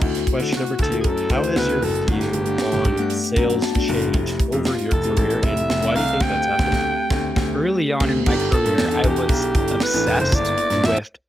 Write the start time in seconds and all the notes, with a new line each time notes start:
0.01 D2 A3 C4 E4 F#4, kick, crash
0.15 snare, closed hi-hat
0.27 kick, closed hi-hat
0.40 D3 A3 C4 E4 F#4, closed hi-hat
0.53 F#4, snare
0.66 closed hi-hat
0.79 D2 A4, kick, closed hi-hat
0.91 A3 C4 E4 F#4, closed hi-hat
1.00 G#4, closed hi-hat
1.04 F#2 A4, kick
1.17 closed hi-hat
1.30 D2 A3 C4 E4 F#4 C5, kick, snare, closed hi-hat
1.44 closed hi-hat
1.56 D2 B3 C4 E4 F#4 B4, snare
1.68 B3 C4 E4 F#4, closed hi-hat
1.82 F#1 A4, open hi-hat
1.95 closed hi-hat
2.08 G1 A3 B3 D4 G4 F#5, kick, closed hi-hat
2.21 snare, closed hi-hat
2.33 G1, closed hi-hat
2.46 A3 B3 D4 F#5, closed hi-hat
2.58 snare
2.72 G1, snare, closed hi-hat
2.85 G2, kick, closed hi-hat
2.97 A3 B3 D4 F#5, closed hi-hat
3.10 closed hi-hat
3.24 closed hi-hat
3.36 F#2 A3 B3 D4 F#4, kick, closed hi-hat
3.50 closed hi-hat
3.62 A5, snare
3.75 A3 B3 D4 F#4, kick, closed hi-hat
3.88 F#1 F#5, open hi-hat
4.02 closed hi-hat
4.14 F1 A3 C4 E4 G4, kick, closed hi-hat
4.27 snare, closed hi-hat
4.40 kick, closed hi-hat
4.52 F2 A3 C4 E4 G4, closed hi-hat
4.65 F4, snare
4.78 closed hi-hat
4.91 F1 A4, kick, closed hi-hat
5.04 A3 C4 E4 G4, closed hi-hat
5.17 A1 A4, kick, closed hi-hat
5.30 closed hi-hat
5.42 F1 A3 C4 E4 G4 E5, kick, closed hi-hat
5.57 closed hi-hat
5.69 F1, snare
5.82 A3 C4 E4 A4, closed hi-hat
5.95 C2 F5, open hi-hat
6.08 closed hi-hat
6.20 D2 A3 C4 G4 G5, kick, snare, crash
6.58 D2 A3 C4, kick, snare
6.66 G4
6.71 D2 A3 C4, kick, snare
6.78 G4
7.09 D2 A3 C4 G4, kick, snare
7.35 D2 A3 C4 G4, kick, snare
8.00 D2 A3 C4 G4, kick, snare, crash
8.26 G1 B3 D4 E4 G4 A4, kick, crash
8.40 closed hi-hat
8.52 A4, kick, closed hi-hat
8.65 G2, closed hi-hat
8.78 E2, snare
8.91 B3 D4 E4 A4, closed hi-hat
9.03 E2 B3 D4 E4 G4 G#4, kick, closed hi-hat
9.10 A4
9.16 closed hi-hat
9.29 B1, kick, closed hi-hat
9.42 closed hi-hat
9.55 G1 B3 D4 E4 A4, kick, closed hi-hat
9.68 closed hi-hat
9.80 B4, snare
9.94 A1 B3 D4 E4 A4, closed hi-hat
10.06 E1, open hi-hat
10.19 F#1 C5, closed hi-hat
10.32 G1 A#3 D4 E4 A4 D5, kick, closed hi-hat
10.39 B3
10.45 closed hi-hat
10.58 closed hi-hat
10.70 G2, snare, closed hi-hat
10.83 E2 E5, snare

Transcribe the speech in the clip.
question number two How has your view on sales changed over your career, and why do you think that's happened? Early on in my career, I was obsessed with